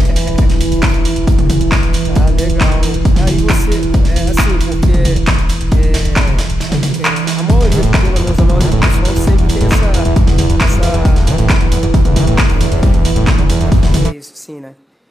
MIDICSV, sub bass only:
0, 0, Header, 1, 2, 480
1, 0, Start_track
1, 0, Tempo, 444444
1, 416, Time_signature, 4, 2, 24, 8
1, 15264, End_track
2, 0, Start_track
2, 0, Title_t, "Sub bass"
2, 0, Program_c, 0, 38
2, 55, Note_on_c, 0, 28, 75
2, 173, Note_off_c, 0, 28, 0
2, 296, Note_on_c, 0, 28, 84
2, 414, Note_off_c, 0, 28, 0
2, 535, Note_on_c, 0, 28, 78
2, 648, Note_off_c, 0, 28, 0
2, 655, Note_on_c, 0, 28, 101
2, 769, Note_off_c, 0, 28, 0
2, 776, Note_on_c, 0, 28, 79
2, 893, Note_off_c, 0, 28, 0
2, 1016, Note_on_c, 0, 28, 75
2, 1133, Note_off_c, 0, 28, 0
2, 1256, Note_on_c, 0, 28, 82
2, 1374, Note_off_c, 0, 28, 0
2, 1495, Note_on_c, 0, 28, 76
2, 1610, Note_off_c, 0, 28, 0
2, 1616, Note_on_c, 0, 28, 100
2, 1731, Note_off_c, 0, 28, 0
2, 1737, Note_on_c, 0, 28, 83
2, 1854, Note_off_c, 0, 28, 0
2, 1976, Note_on_c, 0, 28, 75
2, 2093, Note_off_c, 0, 28, 0
2, 2216, Note_on_c, 0, 28, 83
2, 2334, Note_off_c, 0, 28, 0
2, 2455, Note_on_c, 0, 28, 77
2, 2570, Note_off_c, 0, 28, 0
2, 2576, Note_on_c, 0, 28, 96
2, 2690, Note_off_c, 0, 28, 0
2, 2696, Note_on_c, 0, 28, 80
2, 2814, Note_off_c, 0, 28, 0
2, 2936, Note_on_c, 0, 28, 75
2, 3053, Note_off_c, 0, 28, 0
2, 3176, Note_on_c, 0, 28, 82
2, 3293, Note_off_c, 0, 28, 0
2, 3415, Note_on_c, 0, 28, 78
2, 3530, Note_off_c, 0, 28, 0
2, 3536, Note_on_c, 0, 28, 99
2, 3650, Note_off_c, 0, 28, 0
2, 3656, Note_on_c, 0, 28, 85
2, 3774, Note_off_c, 0, 28, 0
2, 3897, Note_on_c, 0, 28, 75
2, 4014, Note_off_c, 0, 28, 0
2, 4137, Note_on_c, 0, 28, 83
2, 4254, Note_off_c, 0, 28, 0
2, 4376, Note_on_c, 0, 28, 80
2, 4491, Note_off_c, 0, 28, 0
2, 4498, Note_on_c, 0, 28, 100
2, 4611, Note_off_c, 0, 28, 0
2, 4617, Note_on_c, 0, 28, 81
2, 4734, Note_off_c, 0, 28, 0
2, 4858, Note_on_c, 0, 28, 75
2, 4974, Note_off_c, 0, 28, 0
2, 5099, Note_on_c, 0, 28, 81
2, 5215, Note_off_c, 0, 28, 0
2, 5339, Note_on_c, 0, 28, 76
2, 5452, Note_off_c, 0, 28, 0
2, 5459, Note_on_c, 0, 28, 98
2, 5571, Note_off_c, 0, 28, 0
2, 5578, Note_on_c, 0, 28, 82
2, 5694, Note_off_c, 0, 28, 0
2, 5818, Note_on_c, 0, 28, 76
2, 5934, Note_off_c, 0, 28, 0
2, 6058, Note_on_c, 0, 28, 85
2, 6175, Note_off_c, 0, 28, 0
2, 6298, Note_on_c, 0, 28, 78
2, 6410, Note_off_c, 0, 28, 0
2, 6417, Note_on_c, 0, 28, 100
2, 6530, Note_off_c, 0, 28, 0
2, 6536, Note_on_c, 0, 28, 81
2, 6654, Note_off_c, 0, 28, 0
2, 6776, Note_on_c, 0, 28, 75
2, 6894, Note_off_c, 0, 28, 0
2, 7016, Note_on_c, 0, 28, 81
2, 7133, Note_off_c, 0, 28, 0
2, 8216, Note_on_c, 0, 28, 77
2, 8328, Note_off_c, 0, 28, 0
2, 8335, Note_on_c, 0, 28, 99
2, 8447, Note_off_c, 0, 28, 0
2, 8454, Note_on_c, 0, 28, 83
2, 8572, Note_off_c, 0, 28, 0
2, 8693, Note_on_c, 0, 28, 76
2, 8812, Note_off_c, 0, 28, 0
2, 8935, Note_on_c, 0, 28, 84
2, 9053, Note_off_c, 0, 28, 0
2, 9175, Note_on_c, 0, 28, 77
2, 9288, Note_off_c, 0, 28, 0
2, 9295, Note_on_c, 0, 28, 99
2, 9408, Note_off_c, 0, 28, 0
2, 9415, Note_on_c, 0, 28, 83
2, 9533, Note_off_c, 0, 28, 0
2, 9655, Note_on_c, 0, 28, 75
2, 9773, Note_off_c, 0, 28, 0
2, 9894, Note_on_c, 0, 28, 84
2, 10013, Note_off_c, 0, 28, 0
2, 10135, Note_on_c, 0, 28, 78
2, 10248, Note_off_c, 0, 28, 0
2, 10255, Note_on_c, 0, 28, 97
2, 10369, Note_off_c, 0, 28, 0
2, 10376, Note_on_c, 0, 28, 81
2, 10493, Note_off_c, 0, 28, 0
2, 10616, Note_on_c, 0, 28, 75
2, 10733, Note_off_c, 0, 28, 0
2, 10854, Note_on_c, 0, 28, 82
2, 10973, Note_off_c, 0, 28, 0
2, 11095, Note_on_c, 0, 28, 77
2, 11208, Note_off_c, 0, 28, 0
2, 11215, Note_on_c, 0, 28, 96
2, 11329, Note_off_c, 0, 28, 0
2, 11335, Note_on_c, 0, 28, 82
2, 11453, Note_off_c, 0, 28, 0
2, 11573, Note_on_c, 0, 28, 75
2, 11692, Note_off_c, 0, 28, 0
2, 11815, Note_on_c, 0, 28, 85
2, 11933, Note_off_c, 0, 28, 0
2, 12056, Note_on_c, 0, 28, 79
2, 12167, Note_off_c, 0, 28, 0
2, 12174, Note_on_c, 0, 28, 102
2, 12287, Note_off_c, 0, 28, 0
2, 12294, Note_on_c, 0, 28, 82
2, 12412, Note_off_c, 0, 28, 0
2, 12535, Note_on_c, 0, 28, 75
2, 12653, Note_off_c, 0, 28, 0
2, 12776, Note_on_c, 0, 28, 83
2, 12894, Note_off_c, 0, 28, 0
2, 13016, Note_on_c, 0, 28, 77
2, 13129, Note_off_c, 0, 28, 0
2, 13136, Note_on_c, 0, 28, 97
2, 13249, Note_off_c, 0, 28, 0
2, 13255, Note_on_c, 0, 28, 81
2, 13373, Note_off_c, 0, 28, 0
2, 13495, Note_on_c, 0, 28, 77
2, 13613, Note_off_c, 0, 28, 0
2, 13735, Note_on_c, 0, 28, 86
2, 13853, Note_off_c, 0, 28, 0
2, 13976, Note_on_c, 0, 28, 79
2, 14089, Note_off_c, 0, 28, 0
2, 14095, Note_on_c, 0, 28, 101
2, 14209, Note_off_c, 0, 28, 0
2, 14215, Note_on_c, 0, 28, 82
2, 14333, Note_off_c, 0, 28, 0
2, 14456, Note_on_c, 0, 28, 76
2, 14573, Note_off_c, 0, 28, 0
2, 14696, Note_on_c, 0, 28, 84
2, 14813, Note_off_c, 0, 28, 0
2, 14937, Note_on_c, 0, 28, 75
2, 15049, Note_off_c, 0, 28, 0
2, 15055, Note_on_c, 0, 28, 97
2, 15170, Note_off_c, 0, 28, 0
2, 15177, Note_on_c, 0, 28, 83
2, 15264, Note_off_c, 0, 28, 0
2, 15264, End_track
0, 0, End_of_file